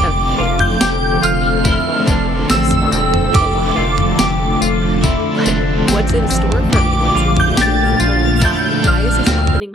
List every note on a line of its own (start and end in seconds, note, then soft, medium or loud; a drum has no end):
0.00 0.33 F1 loud
0.00 1.64 F2 medium
0.00 9.60 D3 medium
0.00 3.33 F3 medium
0.00 9.60 F3 medium
0.00 1.64 A3 medium
0.00 9.60 A3 medium
0.00 1.66 C4 medium
0.00 3.30 C4 medium
0.00 1.66 D4 medium
0.00 0.38 G4 medium
0.00 6.67 A4 medium
0.00 1.67 C5 medium
0.00 0.62 D6 medium
0.38 0.76 F1 loud
0.38 0.80 F4 medium
0.59 1.25 G6 loud
0.59 floor tom medium
0.81 1.18 F1 medium
0.81 1.22 G4 medium
0.81 snare loud
0.81 tambourine loud
1.22 1.78 F1 loud
1.22 1.64 F4 medium
1.22 2.04 F6 medium
1.22 tambourine medium
1.64 2.07 A3 medium
1.64 2.06 C4 medium
1.64 2.08 D4 medium
1.64 2.07 E4 medium
1.64 kick loud
1.64 floor tom medium
1.64 tambourine medium
1.68 2.04 C5 medium
2.06 2.44 F1 loud
2.06 3.34 C4 soft
2.06 2.49 D4 medium
2.06 3.36 D4 soft
2.06 3.33 C5 soft
2.06 kick medium
2.06 tambourine medium
2.10 3.35 A3 medium
2.49 2.87 A1 medium
2.49 2.90 C4 medium
2.49 3.37 E6 loud
2.49 snare medium
2.49 tambourine medium
2.71 floor tom medium
2.92 3.29 E1 loud
2.92 3.34 C4 medium
2.92 tambourine medium
3.14 floor tom medium
3.32 3.72 F1 loud
3.32 5.02 F2 medium
3.32 6.70 F3 medium
3.32 5.01 A3 medium
3.32 6.68 D4 medium
3.32 3.75 G4 medium
3.32 5.00 D6 medium
3.32 kick loud
3.32 floor tom loud
3.32 tambourine medium
3.36 5.04 C4 medium
3.36 5.03 D4 medium
3.36 5.05 C5 medium
3.76 4.14 F1 loud
3.76 4.18 F4 medium
3.98 floor tom medium
4.19 4.56 F1 loud
4.19 4.61 G4 medium
4.19 snare loud
4.19 tambourine loud
4.61 5.17 F1 loud
4.61 5.03 F4 medium
4.61 tambourine medium
5.01 5.44 A3 medium
5.01 5.44 C4 medium
5.01 5.45 D4 medium
5.01 5.46 E4 medium
5.01 kick loud
5.01 floor tom medium
5.01 tambourine medium
5.06 5.43 C5 medium
5.44 5.83 F1 loud
5.44 6.72 C4 medium
5.44 5.87 D4 medium
5.44 6.74 D4 medium
5.44 6.71 C5 medium
5.44 tambourine medium
5.49 6.72 A3 medium
5.87 6.25 A1 medium
5.87 6.29 C4 medium
5.87 snare loud
5.87 tambourine medium
6.09 floor tom medium
6.30 6.67 A1 loud
6.30 6.72 C4 medium
6.30 tambourine medium
6.52 floor tom medium
6.70 7.10 A#1 loud
6.70 8.40 A#2 medium
6.70 9.60 A#2 medium
6.70 8.39 A3 medium
6.70 9.60 D4 medium
6.70 7.15 G4 medium
6.70 kick loud
6.70 floor tom loud
6.70 tambourine medium
6.74 8.42 D4 medium
6.74 8.42 F4 medium
6.74 8.44 A4 medium
6.74 7.39 D6 medium
7.15 7.52 A#1 loud
7.15 7.57 F4 medium
7.15 8.89 F6 medium
7.37 7.59 G6 loud
7.37 floor tom medium
7.42 9.13 A6 medium
7.57 7.94 A#1 loud
7.57 7.99 G4 medium
7.57 snare loud
7.57 tambourine medium
7.62 8.46 A6 loud
7.99 8.55 A#1 loud
7.99 8.42 F4 medium
7.99 tambourine medium
8.40 8.83 A3 medium
8.40 8.84 D4 medium
8.40 8.84 E4 medium
8.40 8.83 F4 medium
8.40 kick loud
8.40 floor tom medium
8.40 tambourine medium
8.45 8.81 A4 medium
8.45 8.86 G6 loud
8.82 9.21 A#1 loud
8.82 9.26 D4 medium
8.82 9.60 F4 soft
8.82 9.60 A4 medium
8.82 kick medium
8.82 tambourine medium
8.87 9.60 D4 medium
8.87 9.60 F6 medium
9.26 9.60 D2 medium
9.26 9.60 C4 medium
9.26 snare loud
9.26 tambourine medium
9.47 floor tom medium